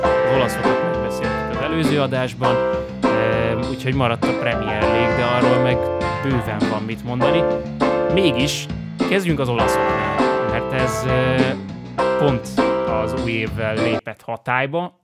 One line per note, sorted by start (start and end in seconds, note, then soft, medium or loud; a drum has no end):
0.03 0.31 C2 loud
0.03 0.91 E3 loud
0.03 0.90 G3 loud
0.03 0.91 C4 loud
0.03 0.35 E4 loud
0.03 0.35 G4 medium
0.03 0.90 G4 loud
0.03 0.35 A4 medium
0.03 0.35 C5 loud
0.03 kick loud
0.03 ride medium
0.03 tambourine medium
0.34 0.61 D2 medium
0.34 kick loud
0.34 ride medium
0.63 0.75 C4 medium
0.63 1.26 E4 medium
0.63 1.26 G4 medium
0.63 0.76 G4 medium
0.63 1.26 A4 medium
0.63 0.76 A4 medium
0.63 1.27 C5 loud
0.63 snare loud
0.63 ride medium
0.63 tambourine medium
0.79 muted picked electric bass stroke medium
0.94 1.20 C2 loud
0.94 kick loud
0.94 ride medium
1.23 1.63 D2 loud
1.23 1.48 E3 loud
1.23 1.48 A3 loud
1.23 1.48 C4 loud
1.23 1.48 A4 loud
1.23 kick loud
1.23 ride medium
1.23 tambourine medium
1.40 ride soft
1.53 1.78 C3 medium
1.53 1.78 E3 medium
1.53 1.78 A3 medium
1.53 1.78 E4 medium
1.53 kick loud
1.53 ride medium
1.69 1.82 E2 medium
1.83 2.15 G2 medium
1.83 1.95 C4 medium
1.83 1.95 G4 medium
1.83 1.96 A4 medium
1.83 snare loud
1.83 ride medium
1.83 tambourine loud
1.99 snare soft
2.14 2.40 B1 medium
2.14 open hi-hat soft
2.14 ride medium
2.43 2.83 C2 loud
2.43 2.74 E4 medium
2.43 2.74 G4 medium
2.43 2.75 A#4 medium
2.43 2.75 C5 loud
2.43 hi-hat pedal medium
2.43 ride medium
2.43 tambourine medium
2.73 kick loud
2.73 ride medium
2.89 3.28 C2 loud
2.89 ride medium
3.02 3.14 C4 medium
3.02 3.65 E4 medium
3.02 3.15 E4 loud
3.02 3.65 G4 medium
3.02 3.66 A#4 medium
3.02 3.15 A#4 medium
3.02 3.66 C5 loud
3.02 snare loud
3.02 ride medium
3.02 tambourine loud
3.32 3.59 E2 medium
3.32 kick loud
3.32 ride medium
3.62 3.89 C3 loud
3.62 kick loud
3.62 ride medium
3.62 tambourine medium
3.92 4.31 G1 medium
3.92 kick loud
3.92 ride medium
4.22 4.33 C4 medium
4.22 4.37 E4 medium
4.22 4.34 E4 medium
4.22 4.34 A#4 medium
4.22 4.37 C5 medium
4.22 snare loud
4.22 ride medium
4.22 tambourine loud
4.38 4.52 D5 medium
4.38 snare soft
4.52 4.65 C2 loud
4.52 4.67 G4 medium
4.52 4.67 E5 medium
4.52 kick loud
4.52 ride medium
4.67 4.80 E1 loud
4.67 4.96 A#4 medium
4.67 4.96 G5 medium
4.67 snare soft
4.80 5.08 F1 loud
4.80 5.68 A2 loud
4.80 5.68 D3 loud
4.80 5.68 F3 loud
4.80 5.12 D4 medium
4.80 5.68 D4 loud
4.80 5.13 F4 medium
4.80 5.13 A4 medium
4.80 5.13 C5 medium
4.80 kick loud
4.80 ride medium
4.80 tambourine medium
5.11 5.38 G1 loud
5.11 kick loud
5.11 ride medium
5.27 ride soft
5.41 6.03 D4 medium
5.41 5.53 D4 medium
5.41 6.04 F4 medium
5.41 5.53 F4 medium
5.41 6.04 A4 medium
5.41 5.54 A4 loud
5.41 6.04 C5 loud
5.41 snare loud
5.41 ride medium
5.41 tambourine loud
5.56 muted picked electric bass stroke medium
5.70 5.97 F1 loud
5.70 kick loud
5.70 ride medium
6.00 6.40 G1 loud
6.00 6.25 D3 medium
6.00 6.25 F3 loud
6.00 6.25 C4 medium
6.00 6.25 F4 loud
6.00 kick loud
6.00 ride medium
6.00 tambourine medium
6.16 ride soft
6.30 6.55 A2 medium
6.30 6.55 D3 medium
6.30 6.55 F3 medium
6.30 6.55 D4 medium
6.30 kick loud
6.30 ride medium
6.46 6.59 A1 medium
6.60 6.87 C2 medium
6.60 6.72 D4 medium
6.60 6.73 F4 loud
6.60 6.73 A4 medium
6.60 snare loud
6.60 ride medium
6.60 tambourine medium
6.76 snare soft
6.90 7.17 C#2 medium
6.90 ride medium
7.07 snare soft
7.20 7.60 D2 loud
7.20 7.51 D4 medium
7.20 7.52 F4 medium
7.20 7.52 A4 medium
7.20 7.52 C5 loud
7.20 ride medium
7.20 tambourine medium
7.51 kick medium
7.51 ride medium
7.65 8.04 D2 loud
7.65 ride soft
7.80 7.92 C4 medium
7.80 8.42 D4 medium
7.80 8.43 F4 medium
7.80 7.92 F4 loud
7.80 8.43 A4 medium
7.80 7.93 A4 loud
7.80 8.43 C5 loud
7.80 snare loud
7.80 ride medium
7.80 tambourine loud
8.09 8.36 F2 medium
8.09 kick loud
8.09 ride medium
8.40 8.66 D3 loud
8.40 kick loud
8.40 ride medium
8.40 tambourine medium
8.69 9.09 A1 medium
8.69 kick loud
8.69 ride medium
8.99 9.11 C4 medium
8.99 9.11 F4 medium
8.99 9.12 A4 loud
8.99 snare loud
8.99 ride medium
8.99 tambourine medium
9.29 9.43 D2 medium
9.29 kick medium
9.29 ride medium
9.45 9.58 B1 loud
9.45 snare soft
9.58 9.85 C2 loud
9.58 10.45 A2 loud
9.58 10.45 D3 loud
9.58 10.45 G3 loud
9.58 10.45 D4 loud
9.58 9.90 E4 medium
9.58 9.90 G4 medium
9.58 9.90 A4 medium
9.58 9.91 C5 loud
9.58 kick loud
9.58 ride medium
9.58 tambourine medium
9.89 10.15 D2 medium
9.89 kick loud
9.89 ride medium
10.04 ride soft
10.18 10.30 C4 medium
10.18 10.80 E4 loud
10.18 10.81 G4 medium
10.18 10.30 G4 medium
10.18 10.81 A4 medium
10.18 10.31 A4 medium
10.18 10.81 C5 loud
10.18 snare loud
10.18 ride medium
10.18 tambourine loud
10.34 muted picked electric bass stroke medium
10.49 10.75 C2 loud
10.49 kick medium
10.49 ride medium
10.78 11.18 D2 loud
10.78 11.03 C3 loud
10.78 11.03 E3 loud
10.78 11.02 A3 loud
10.78 11.03 E4 loud
10.78 kick loud
10.78 ride medium
10.78 tambourine medium
10.94 ride soft
11.07 11.32 C3 medium
11.07 11.32 E3 medium
11.07 11.31 A3 medium
11.07 11.32 E4 medium
11.07 kick loud
11.07 ride medium
11.24 11.37 E2 medium
11.38 11.70 G2 medium
11.38 11.49 C4 medium
11.38 11.50 G4 medium
11.38 11.50 A4 medium
11.38 snare loud
11.38 ride medium
11.38 tambourine loud
11.68 11.95 B1 loud
11.68 ride medium
11.84 snare soft
11.97 12.37 C2 loud
11.97 12.29 E4 medium
11.97 12.29 G4 medium
11.97 12.30 A#4 medium
11.97 12.30 C5 loud
11.97 ride medium
11.97 tambourine medium
12.28 kick loud
12.28 ride medium
12.43 12.83 C2 loud
12.43 ride soft
12.57 12.69 C4 loud
12.57 13.20 E4 medium
12.57 12.69 E4 medium
12.57 13.20 G4 medium
12.57 13.20 A#4 medium
12.57 12.70 A#4 loud
12.57 13.20 C5 loud
12.57 snare loud
12.57 ride medium
12.57 tambourine loud
12.87 13.13 E2 medium
12.87 kick loud
12.87 ride medium
13.17 13.43 C3 loud
13.17 kick loud
13.17 ride medium
13.17 tambourine medium
13.33 ride soft
13.46 13.86 G1 loud
13.46 kick loud
13.46 ride medium
13.77 13.88 C4 medium
13.77 13.89 E4 medium
13.77 13.89 A#4 medium
13.77 13.91 D5 medium
13.77 snare medium
13.77 tambourine medium
13.92 13.99 G4 medium
13.92 13.99 E5 medium
13.92 snare medium